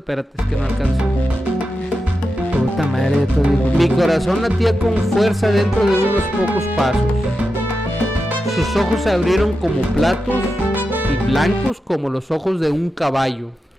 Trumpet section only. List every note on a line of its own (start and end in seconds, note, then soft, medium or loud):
5.43 5.71 F#4 medium
5.74 5.88 A4 medium
5.88 6.03 B4 loud
6.03 6.33 A4 loud
6.33 7.21 G#4 medium
7.55 7.83 A4 medium
7.86 8.31 D5 loud
8.31 8.38 C5 loud
8.47 8.75 B4 medium
8.78 9.08 A4 medium
10.30 10.58 F#4 medium
10.60 10.74 A4 medium
10.76 10.82 B4 loud
10.92 11.19 A4 loud
11.22 11.70 G4 medium